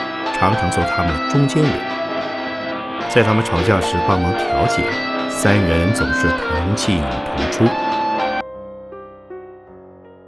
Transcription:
0.00 0.21 C2 medium
0.00 0.53 C3 medium
0.00 0.26 C4 medium
0.00 0.51 E4 medium
0.00 0.79 G4 medium
0.00 0.22 E5 medium
0.26 1.63 C4 medium
0.26 0.54 A5 medium
0.26 closed hi-hat medium
0.39 0.51 C2 medium
0.52 1.90 E4 medium
0.52 0.79 G5 medium
0.52 kick medium
0.52 closed hi-hat medium
0.66 0.90 C2 medium
0.80 1.62 G4 medium
0.80 1.07 F5 medium
0.80 kick medium
0.80 closed hi-hat medium
1.08 2.45 C3 medium
1.08 2.70 E5 medium
1.08 kick medium
1.08 closed hi-hat medium
1.34 closed hi-hat medium
1.63 2.71 G4 medium
1.63 snare loud
1.63 closed hi-hat medium
1.77 1.88 C2 medium
1.90 2.45 E4 medium
1.90 closed hi-hat soft
2.04 2.27 A1 medium
2.17 3.00 C4 medium
2.17 kick loud
2.17 snare medium
2.46 2.93 F1 medium
2.46 3.00 E4 medium
2.46 mid tom medium
2.60 mid tom medium
2.73 3.00 G4 medium
2.73 floor tom medium
2.98 3.12 A#1 medium
2.98 4.34 A#2 medium
2.98 4.35 F3 medium
2.98 4.91 F3 medium
2.98 4.36 A#3 medium
2.98 4.91 A#3 medium
2.98 8.41 D4 medium
2.98 4.36 D4 medium
2.98 4.35 F4 loud
2.98 kick loud
2.98 crash loud
2.98 tambourine medium
3.03 4.33 A#4 medium
3.28 3.40 A#1 medium
3.28 closed hi-hat medium
3.43 4.53 G1 medium
3.54 snare loud
3.54 closed hi-hat medium
3.54 tambourine soft
3.82 4.10 A5 medium
3.82 kick medium
3.82 snare soft
3.82 closed hi-hat medium
3.82 tambourine soft
3.97 tambourine medium
4.10 4.61 G5 loud
4.10 kick loud
4.10 closed hi-hat medium
4.10 tambourine soft
4.35 4.63 F3 medium
4.35 4.63 A#3 medium
4.35 4.65 D4 medium
4.35 4.62 F4 medium
4.35 4.61 A#4 medium
4.35 kick medium
4.35 closed hi-hat medium
4.39 4.62 A#2 medium
4.53 4.75 F1 medium
4.62 4.89 A#2 medium
4.62 4.90 F3 medium
4.62 4.90 A#3 medium
4.62 4.92 D4 medium
4.62 4.91 F4 medium
4.62 4.89 F5 medium
4.62 kick medium
4.62 closed hi-hat medium
4.67 4.91 A#4 medium
4.79 tambourine soft
4.89 5.04 C2 medium
4.89 6.26 C3 medium
4.89 6.82 E3 medium
4.89 6.27 G3 medium
4.89 6.29 C4 medium
4.89 8.41 C4 medium
4.89 6.27 E4 medium
4.89 5.41 E5 medium
4.89 kick loud
4.89 closed hi-hat medium
4.89 tambourine medium
4.93 6.28 G4 medium
4.93 6.31 C5 medium
5.19 5.32 C2 medium
5.19 closed hi-hat medium
5.33 6.42 A1 medium
5.43 6.01 D5 medium
5.43 snare loud
5.43 closed hi-hat medium
5.73 kick medium
5.73 snare soft
5.73 closed hi-hat medium
5.73 tambourine soft
5.87 tambourine medium
5.98 6.43 C5 medium
5.98 kick loud
5.98 snare soft
5.98 closed hi-hat medium
5.98 tambourine soft
6.28 6.54 C3 medium
6.28 6.54 G3 medium
6.28 6.58 C4 medium
6.28 6.55 E4 medium
6.28 6.55 G4 medium
6.28 6.55 C5 medium
6.28 kick medium
6.28 closed hi-hat medium
6.42 6.65 C2 medium
6.42 6.57 A#4 medium
6.55 6.82 C3 medium
6.55 6.83 G3 medium
6.55 6.84 C4 medium
6.55 6.82 E4 medium
6.55 6.82 G4 medium
6.55 6.85 C5 medium
6.55 kick medium
6.55 closed hi-hat medium
6.70 tambourine soft
6.80 8.18 D2 medium
6.80 6.95 D2 medium
6.80 8.18 A2 medium
6.80 8.41 F3 medium
6.80 kick loud
6.80 tambourine loud
6.84 8.19 D3 medium
6.84 8.19 A3 medium
6.84 8.19 C4 medium
6.84 8.18 F4 loud
6.84 closed hi-hat medium
7.11 7.23 D2 medium
7.11 closed hi-hat medium
7.26 8.34 C2 medium
7.38 snare loud
7.38 closed hi-hat medium
7.38 tambourine soft
7.65 8.17 A5 loud
7.65 kick medium
7.65 closed hi-hat medium
7.65 tambourine soft
7.79 tambourine medium
7.92 kick loud
7.92 closed hi-hat medium
7.92 tambourine soft
8.19 8.41 A2 medium
8.19 8.41 D3 medium
8.19 8.41 A3 medium
8.19 8.41 C4 medium
8.19 8.41 F4 medium
8.19 8.41 G5 medium
8.19 kick medium
8.19 closed hi-hat medium
8.23 8.41 D2 medium
8.34 8.41 D2 medium

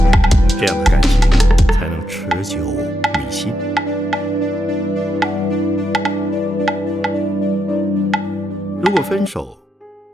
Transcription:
0.00 0.31 D1 loud
0.00 1.73 G3 medium
0.00 1.78 G3 medium
0.00 1.73 E4 medium
0.00 1.73 B4 medium
0.00 1.79 B4 medium
0.00 1.76 G5 medium
0.13 kick loud
0.13 low woodblock medium
0.24 low woodblock medium
0.31 0.48 E1 loud
0.31 kick loud
0.31 closed hi-hat medium
0.49 closed hi-hat soft
0.67 closed hi-hat medium
0.86 1.43 D1 loud
0.86 closed hi-hat soft
0.86 low woodblock medium
1.04 snare loud
1.04 closed hi-hat medium
1.22 closed hi-hat soft
1.22 low woodblock soft
1.33 snare soft
1.40 1.76 E1 loud
1.40 cross-stick medium
1.40 closed hi-hat medium
1.51 cross-stick medium
1.58 kick medium
1.58 closed hi-hat soft
1.69 cross-stick medium
1.77 9.27 G3 medium
1.77 9.27 D4 medium
1.77 9.27 E4 medium
1.77 9.27 B4 medium
1.77 9.27 D5 medium
1.77 7.55 E5 medium
2.31 low woodblock soft
3.04 low woodblock medium
3.14 low woodblock medium
3.77 low woodblock soft
4.13 low woodblock soft
5.22 low woodblock soft
5.95 low woodblock medium
6.05 low woodblock medium
6.68 low woodblock soft
7.04 low woodblock soft
7.58 9.27 D5 medium
8.14 low woodblock soft
8.86 low woodblock medium
8.97 low woodblock medium

